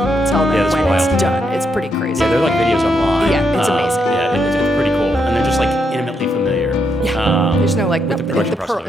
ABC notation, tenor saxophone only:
X:1
M:4/4
L:1/8
Q:1/4=112
K:C
V:1 name="Tenor saxophone"
^C _E2 C ^B, B,2 z | E F E2 D B,3 | D3 C4 z | z8 |]